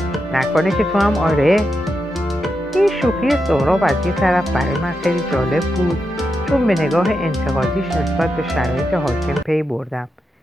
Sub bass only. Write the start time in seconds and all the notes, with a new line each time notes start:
0.42 D1
1.00 D2
1.57 D2
2.15 D2
2.73 D1
3.31 D2
3.89 D2
4.46 D2
5.04 D1
5.62 D2
6.19 D2
6.76 D1
7.34 D2
7.91 D2
8.49 D2
9.07 D2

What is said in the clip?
نکنه که تو هم آره؟ این شوخی سهراب از یه طرف برای من خیلی جالب بود چون به نگاه انتقادیش نسبت به شرایط حاکم پی بردم.